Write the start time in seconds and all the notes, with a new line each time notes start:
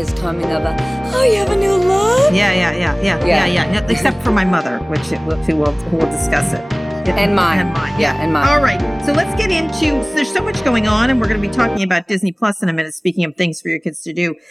Already playing: A#3 C4 D#4 G4 A#4
0.08 D#2, kick, ride
0.42 C2 C4 D#4 G4 A#4 G5, ride
0.63 kick
0.78 snare, ride
1.12 D#5, ride
1.32 ride
1.46 A#1 C4 D4 F4 A4 F5, kick, ride
1.82 ride
2.02 A#1
2.17 D5, snare, open hi-hat
2.37 snare
2.52 ride
2.87 D5, kick, ride
3.07 snare
3.20 F1 D3 C4 F4 A4, kick, ride
3.41 ride
3.56 D#5, snare, ride
3.76 kick
3.91 F5, ride
4.11 ride
4.25 A#3 D4 F4 G4 G5, kick, ride
4.61 ride
4.81 D#2
4.96 snare, ride
5.16 ride
5.31 kick, ride
5.51 ride
5.66 A#1, kick, ride
5.99 A#1 D3 A#3 F4 G4 F5, ride
6.21 kick
6.36 A#1, snare, ride
6.56 ride
6.70 D#2 D#5, snare, ride
6.90 ride
7.04 G1 G3 A#3 D4 F4 A4 G5, kick, ride
7.41 ride
7.60 G1
7.75 A5, snare, open hi-hat
7.96 snare
8.10 ride
8.45 F5, kick, ride
8.65 snare
8.79 D2 A#3 D4 F4 A4 G5, kick, ride
9.00 ride
9.14 snare, ride
9.34 kick
9.50 F5, ride
9.69 ride
9.83 C4 D#4 G4 A#4 D#5, kick, ride
10.19 ride
10.39 F1
10.54 D#5, snare, ride
10.74 ride
10.89 kick, ride
11.09 ride
11.24 D#2, kick, ride
11.58 C2 C4 D#4 G4 A#4 G5, ride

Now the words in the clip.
is coming of a, oh, you have a new look? yeah, yeah, yeah, yeah, yeah, Yeah. yeah, mm-hmm. Except for my mother, which it will, who will, who will discuss it. It- And mine. And mine. Yeah, and mine. All right. So let's get into, so there's so much going on and we're going to be talking about Disney Plus in a minute, speaking of things for your kids to do.